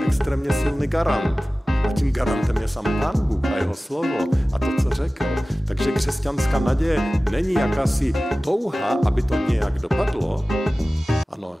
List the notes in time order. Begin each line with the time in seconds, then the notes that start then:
0.08 C2, kick
0.21 cross-stick
0.50 A#1 C4 D#4 G4 C5, kick, cross-stick
0.67 cross-stick
0.79 G#1
1.08 G#3 C4 D#4 G4 C5
1.25 G1, kick, cross-stick
1.38 cross-stick
1.67 G#1 C4 D#4 G4 C5, kick
1.84 G#3 C4 G4, cross-stick
1.97 F1, kick, shaker
2.14 shaker
2.26 G#3 D#4 F4 G#4 C5, shaker
2.43 F1, kick, shaker
2.56 cross-stick, shaker
2.73 shaker
2.85 G#1 G#3 D#4 F4 G#4 C5, cross-stick, shaker
3.02 cross-stick, shaker
3.15 C#2, kick, shaker
3.31 shaker
3.44 C4 C#4 F4 C5, shaker
3.61 F2, cross-stick, shaker
3.73 shaker
3.90 shaker
4.03 C#4 F4 C5, shaker
4.19 C4 C#4 F4, shaker
4.32 C2, kick, shaker
4.49 shaker
4.61 C4 D#4 G4 C5, shaker
4.78 C2, kick, shaker
4.91 cross-stick, shaker
5.08 shaker
5.20 A#1 C4 D#4 G4 A#4 C5, cross-stick, shaker
5.37 cross-stick, shaker
5.50 G#1, shaker
5.66 shaker
5.79 G#3 C4 D#4 G4 C5, shaker
5.96 G1, kick, cross-stick, shaker
6.09 cross-stick, shaker
6.25 shaker
6.38 G#1 C4 D#4 G4 C5, kick, shaker
6.54 G#3 C4 G4, shaker
6.67 F1, kick, shaker
6.84 shaker
6.96 G#3 D#4 F4 G#4 C5, shaker
7.13 F1, kick, shaker
7.26 cross-stick, shaker
7.43 shaker
7.55 G#1 G#3 D#4 F4 G#4 C5, cross-stick, shaker
7.72 cross-stick, shaker
7.85 C#2, kick, shaker
8.02 shaker
8.14 C4 C#4 F4 C5, shaker
8.31 C#2, cross-stick, shaker
8.44 shaker
8.61 shaker
8.73 C#4 F4 G4 C5, shaker
8.90 C4 C#4 F4, shaker
9.03 C2, kick, shaker
9.19 shaker
9.32 C4 D#4 G4 C5, shaker
9.49 C2, kick, shaker
9.62 cross-stick, shaker
9.78 shaker
9.91 A#1 C4 D#4 G4 C5, kick, cross-stick, shaker
10.07 cross-stick, shaker
10.20 G#1, reverse cymbal, shaker
10.37 shaker
10.49 G#3 C4 D#4 G4 C5, shaker
10.66 G1, kick, cross-stick, shaker
10.79 D#2, high tom, shaker
10.96 shaker
11.08 D#2 D#4 G4 C#5, mid tom, shaker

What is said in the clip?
extrémně silný garant. A tím garantem je sám Pán Bůh a jeho slovo a to, co řekl. Takže křesťanská naděje není jakási touha, aby to nějak dopadlo. Ano,